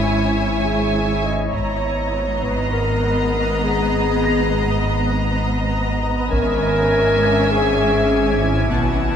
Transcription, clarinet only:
Already playing: E4
0.65 G#4
1.24 D#5
1.54 C#5
2.42 B4
2.73 A#4
3.64 G#4
6.31 A#4
7.51 G#4
8.43 E4
8.71 E4

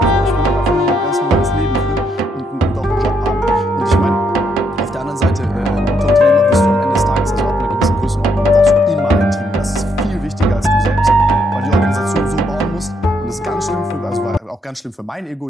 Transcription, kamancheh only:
0.03 G4
0.25 G4
0.30 F4
0.36 G4
0.47 F4
0.69 F4
0.91 G4
1.33 G4

